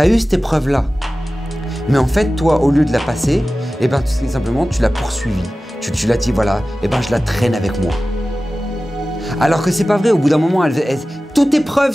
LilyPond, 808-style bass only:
\new Staff \with { instrumentName = "808-style bass" } { \clef bass \time 4/4 \key e \major \tempo 4 = 122 e,,4. e,,4.~ e,,16 b,,8. | b,,2~ b,,8 b,4 r8 | a,,4. a,,4. r4 | gis,,2 a,,8 gis,4 fis,,8 |
e,,1 | r1 | }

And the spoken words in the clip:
as eu cette épreuve-là. Mais en fait, toi, au lieu de la passer, eh ben, tout simplement, tu l'as poursuivie. Tu, tu l'as dit, voilà, eh ben, je la traîne avec moi. Alors que c'est pas vrai, au bout d'un moment, toute épreuve